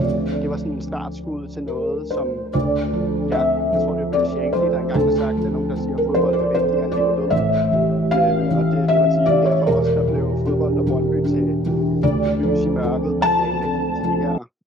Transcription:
\new Staff \with { instrumentName = "Felt piano" } { \time 3/4 \key d \minor \tempo 4 = 76 << { d''2 bes'8 c''8 | d''4 e''4 d''8 c''8 | a'4~ a'16 bes'16 c''16 d''16 c''8 d''8 | e''4 f''4 e''8 d''16 cis''16 |
bes'4. r4. | d''4. a''4. | } \\ { <d, f c' a'>2. | d,8 <f a'>8 <c' a'>8 <f a'>8 <c' a'>8 <f a'>8 | d,8 <f a'>8 <c' a'>8 <f a'>8 <c' a'>8 <f a'>8 | <a,, a,>8 <e g'>8 <cis' g'>8 <e g'>8 <cis' g'>8 <e g'>8 |
<e,, e,>8 <e g'>8 <d' g'>8 <e g'>8 <d' g'>8 <e g'>8 | d,8 <f a'>8 <c' a'>8 <f a'>8 <c' a'>8 <f a'>8 | } >> }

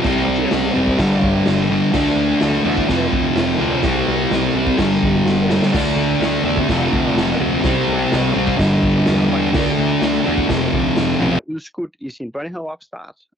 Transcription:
<<
  \new Staff \with { instrumentName = "Distorted electric guitar" } { \clef bass \time 4/4 \key d \dorian \tempo 4 = 126 <c g c'>4. <c g c'>8 <g, d g>4. <g, d g>8 | <d a d'>4. <d a d'>8 <f, c f>4. <f, c f>8 | <c g c'>4. <c g c'>8 <g, d g>4. <g, d g>8 | <d a d'>4. <d a d'>8 <f, c f>4. <f, c f>8 |
<c g c'>4. <c g c'>8 <g, d g>4. <g, d g>8 | <d a d'>4. <d a d'>8 <f, c f>4. <f, c f>8 | }
  \new Staff \with { instrumentName = "Picked electric bass" } { \clef bass \time 4/4 \key d \dorian c,8 c,8 c,8 f,,8 g,,8 g,,8 g,,4 | d,8 d,8 d,8 e,8 f,,8 d,8 f,,8 d,8 | c,8 c,8 c,8 c,8 g,,8 g,,8 g,,4 | d,8 d,8 d,8 e,8 f,,8 d,8 f,,8 d,8 |
c,8 c,8 c,8 c,8 g,,8 g,,8 e,4 | d,8 d,8 d,8 e,8 f,,8 d,8 f,,8 b,,8 | }
  \new DrumStaff \with { instrumentName = "Drums" } \drummode { \time 4/4 <hho bd sn>4 <hho sn>8. bd16 <hho bd sn>8 bd8 <hho sn>4 | <cymc bd sn>4 <hho sn>8. bd16 <hho bd sn>8 bd8 <hho sn>4 | <hho bd sn>4 <hho sn>8. bd16 <hho bd sn>8 bd8 sn8 sn16 sn16 | <cymc bd sn>4 <hho sn>8. bd16 <hho bd sn>8 bd8 <hho sn>4 |
<hho bd sn>4 <hho sn>8. bd16 <hho bd sn>8 bd8 <hho sn>4 | <cymc bd sn>4 <hho sn>8. bd16 <hho bd sn>8 bd8 <hho sn>4 | }
>>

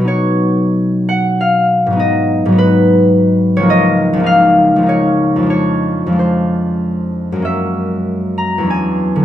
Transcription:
<<
  \new Staff \with { instrumentName = "Harp" } { \time 3/4 \key b \lydian \tempo 4 = 98 <cis'' dis''>4. fis''8 eis''4 | dis''4 b'4.~ b'16 cis''16 | dis''4 eis''4 cis''4 | cis''4 c''2 |
\key fis \mixolydian e''4. ais''8 gis''4 | }
  \new Staff \with { instrumentName = "Harp" } { \clef bass \time 3/4 \key b \lydian <b, fis b dis' fis'>2. | <gis, fis b dis'>4 <gis, fis b dis'>2 | <cis, eis ais dis'>4 <cis, eis ais dis'>4 <cis, eis ais dis'>4 | <f, f aes d'>4 <f, f aes d'>2 |
\key fis \mixolydian <fis, gis ais cis'>2 <e, fis b d'>4 | }
>>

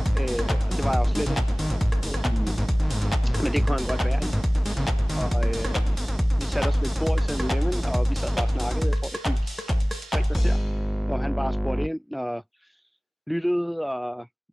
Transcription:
<<
  \new Staff \with { instrumentName = "Acid bass" } { \clef bass \time 4/4 \key gis \minor \tempo 4 = 137 gis,16 r8. b,16 r16 fis16 gis,16 r16 dis16 gis16 cis16 b,16 gis,16 dis16 fis,16 | gis,16 r8. b,16 r16 fis16 gis,16 r16 dis16 gis,8 b,16 b,16 gis,16 r16 | gis,16 r8. b,16 r16 fis16 gis,16 r16 dis16 gis16 cis16 b,16 gis,16 dis16 fis,16 | r1 |
r1 | r1 | r1 | r1 | }
  \new Staff \with { instrumentName = "Analog synth bass" } { \clef bass \time 4/4 \key gis \minor r16 gis,,16 fis,,16 gis,,16 r16 gis,,16 gis,,16 gis,,16 r16 gis,,16 gis,,16 gis,,16 r16 gis,,16 gis,,16 gis,,16 | r16 gis,,16 fis,,16 gis,,16 r16 gis,,16 gis,,16 gis,,16 r16 gis,,16 gis,,16 gis,,16 r16 fis,,16 gis,,16 gis,,16 | r16 gis,,16 fis,,16 gis,,16 r16 gis,,16 gis,,16 gis,,16 r16 gis,,16 gis,,16 gis,,16 r16 gis,,16 gis,,16 gis,,16 | r16 gis,,16 fis,,16 gis,,16 r16 gis,,16 gis,,16 gis,,16 r16 gis,,16 gis,,16 gis,,16 r16 gis,,16 gis,,16 gis,,16 |
r16 gis,,16 fis,,16 gis,,16 r16 gis,,16 gis,,16 gis,,16 r16 gis,,16 gis,,16 gis,,16 r16 gis,,16 gis,,16 gis,,16 | r2. r8 gis,,8~ | gis,,2. r4 | r1 | }
  \new DrumStaff \with { instrumentName = "Drums" } \drummode { \time 4/4 <hh bd>16 <hh ss>16 <hho cymr>16 <hh ss>16 <hc hh bd>16 hh16 <hho cymr>16 hh16 <hh bd>16 hh16 <hho cymr>16 hh16 <hc hh bd>16 hh16 <hho cymr>16 hh16 | <hh bd>16 <hh ss>16 <hho cymr>16 <hh ss>16 <hc hh bd>16 hh16 <hho cymr>16 hh16 <hh bd>16 hh16 <hho cymr>16 hh16 <hc hh bd>16 hh16 <hho cymr ss>16 hh16 | <hh bd>16 <hh ss>16 <hho cymr>16 <hh ss>16 <hc hh bd>16 hh16 <hho cymr>16 hh16 <hh bd>16 hh16 <hho cymr>16 hh16 <hc hh bd>16 hh16 <hho cymr>16 hh16 | <hh bd>16 <hh ss>16 <hho cymr>16 <hh ss>16 <hc hh bd>16 hh16 <hho cymr>16 hh16 <hh bd>16 hh16 <hho cymr>16 hh16 <hc hh bd>16 hh16 <hho cymr>16 hh16 |
<hh bd>16 <hh ss>16 <hho cymr>16 <hh ss>16 <hc hh bd>16 hh16 <hho cymr>16 hh16 <hh bd>16 hh16 <hho cymr>16 hh16 <hc hh bd>16 hh16 <hho cymr>16 hh16 | <hh bd>16 <hh ss>16 <hho cymr>16 <hh ss>16 <hc hh bd>16 hh16 <hho cymr>16 <hh ss>16 <hc hh bd>16 hh16 <hho cymr ss>16 hh16 <hc hh bd>16 hh16 <cymc bd>8 | r4 r4 r4 r4 | r4 r4 r4 r4 | }
>>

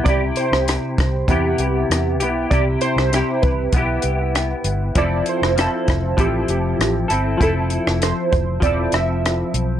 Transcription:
<<
  \new Staff \with { instrumentName = "Synth keys" } { \time 4/4 \key c \major \tempo 4 = 98 d''8 c''4. g'8 g'4 r8 | d''8 c''4 b'2 r8 | d''8 c''4. g'8 g'4 r8 | a'4 c''8 c''8 d''8 e''4 r8 | }
  \new Staff \with { instrumentName = "Clean electric guitar" } { \time 4/4 \key c \major <c e' g'>2 <c b e' g'>4. <b e' g'>8 | <c e' g'>4 <c e' g'>4 <b e' g'>2 | <f c' e' a'>4 <f c' e' a'>4 <f c' e' a'>4. <c' e' a'>8 | <f c' e' a'>2 <f c' e' a'>2 | }
  \new Staff \with { instrumentName = "Fingered electric bass" } { \clef bass \time 4/4 \key c \major c,8 r16 c,8 r16 c,8 e,8 c,8 e,8 b,,8 | c,8 r16 c,8 r16 c,8 b,,8 c,4 g,,8 | f,,8 r16 f,,8 r16 f,,8 a,,8 f,,8 a,,8 g,,8 | f,,8. f,,8 r16 f,,8 e,,8 f,,4 b,,8 | }
  \new DrumStaff \with { instrumentName = "Drums" } \drummode { \time 4/4 <hh bd>8 hh16 ss16 <hh ss>8 <hh bd ss>8 <hh bd>8 hh8 <hh ss>8 hh8 | <hh bd>8 hh16 ss16 <hh ss>8 <hh bd>8 <hh bd>8 hh8 <hh ss>8 hh8 | <hh bd>8 hh16 ss16 <hh ss>8 <hh bd ss>8 <hh bd>8 hh8 <hh ss>8 hh8 | <hh bd>8 hh16 ss16 <hh ss>8 <hh bd>8 <hh bd>8 <hh ss>8 <hh ss>8 hh8 | }
>>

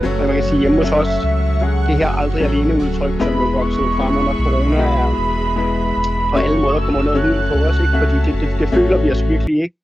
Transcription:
<<
  \new Staff \with { instrumentName = "Soft synth lead" } { \time 4/4 \key fis \minor \tempo 4 = 76 cis''4 e''4 fis''4 r4 | b''8 cis'''4. b''8 b''8 b''4 | cis'''8 e'''8 fis'''2 r4 | }
  \new Staff \with { instrumentName = "String section" } { \time 4/4 \key fis \minor <a cis'' fis'' cis'''>1 | <gis' b' e'' b''>1 | <fis' a' cis'' a''>1 | }
  \new Staff \with { instrumentName = "Upright piano" } { \time 4/4 \key fis \minor <fis cis' a'>4 <fis cis' a'>4 <fis cis' gis'>4 <fis cis' a'>4 | <gis b e' b'>4 <gis b e' b'>4 <gis b e' fis'>4 <gis b e' b'>4 | <a cis' fis' cis''>4 <a cis' fis' cis''>4 <a cis' fis' e''>4 <a cis' fis' cis''>4 | }
  \new Staff \with { instrumentName = "Upright piano" } { \clef bass \time 4/4 \key fis \minor cis4. r2 r8 | b,4. r2 r8 | cis4. r2 r8 | }
  \new Staff \with { instrumentName = "Steel-string acoustic guitar" } { \time 4/4 \key fis \minor <fis, cis fis a cis' fis'>8 <fis a cis' fis'>8 <fis a cis' fis'>4. <fis a cis' fis'>8 <fis a cis' fis'>8 <fis a cis' fis'>8 | r1 | r1 | }
  \new Staff \with { instrumentName = "Sub bass" } { \clef bass \time 4/4 \key fis \minor fis,,8. fis,,8. cis,4 fis,,8 a,,8 d,,8 | e,,8. e,,8. b,,4 e,,4 e,,8 | fis,,8. fis,,8. cis,4 fis,,8 a,,8 a,,8 | }
>>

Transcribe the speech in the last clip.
og man kan sige, hjemme hos os, det her aldrig alene udtryk, som jo voksede frem under corona, er på alle måder kommet under huden på os, ikke? fordi det, det, det føler vi os virkelig ikke.